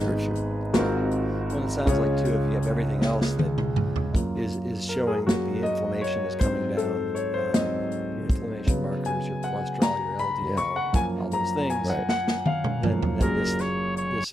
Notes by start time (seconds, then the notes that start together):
Already playing: G#1 G#2 B3 D#4 G#4 B4
0.35 closed hi-hat
0.73 G#1 G#2 B3 F4 F#4 A#4, snare, closed hi-hat
0.79 C4
1.11 closed hi-hat
1.50 closed hi-hat
1.85 C#2 C#3 C#4 F4 G#4 C#5, kick, closed hi-hat
2.25 closed hi-hat
2.62 closed hi-hat
3.02 snare
3.21 snare
3.39 high tom
3.58 mid tom
3.76 mid tom
3.96 floor tom
4.13 F#2 A#3 F4, kick, closed hi-hat
4.53 closed hi-hat
4.89 A#4, closed hi-hat
5.07 G#4
5.20 G#4
5.27 F#2 F#3 A#3 F#4, snare, closed hi-hat
5.63 D#5, closed hi-hat
6.01 C#5, closed hi-hat
6.39 G#2 F#3 C4 C5, kick, closed hi-hat
6.77 A4, closed hi-hat
7.15 C#5, closed hi-hat
7.34 C5
7.54 G#2 F#3 C4 D#5, snare, closed hi-hat
7.92 closed hi-hat
8.30 kick, closed hi-hat
8.66 C#3 F#3 B3, kick, closed hi-hat
9.05 G#5, closed hi-hat
9.43 F#5, closed hi-hat
9.82 A#5, snare, closed hi-hat
10.19 B5, closed hi-hat
10.57 C#6, closed hi-hat
10.76 F#5
10.93 F#2 F3 A#3 G#5, kick, closed hi-hat
11.32 A#5, closed hi-hat
11.70 G#5, closed hi-hat
11.90 F#5
12.09 F#5, snare
12.28 snare
12.46 F5, high tom
12.64 mid tom
12.83 F#2 F3 A#3, mid tom
13.02 floor tom
13.19 F#1 F#2 A#3 F4 F#4 G#4 A#4, kick, closed hi-hat
13.59 C#5, snare, closed hi-hat
13.97 C#5, closed hi-hat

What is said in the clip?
hurt you. Yeah. Well, it sounds like, too, if you have everything else that is, is showing that the inflammation is coming down, um, your inflammation markers, your cholesterol, your LDL, yeah. all those things, right. then, then this, this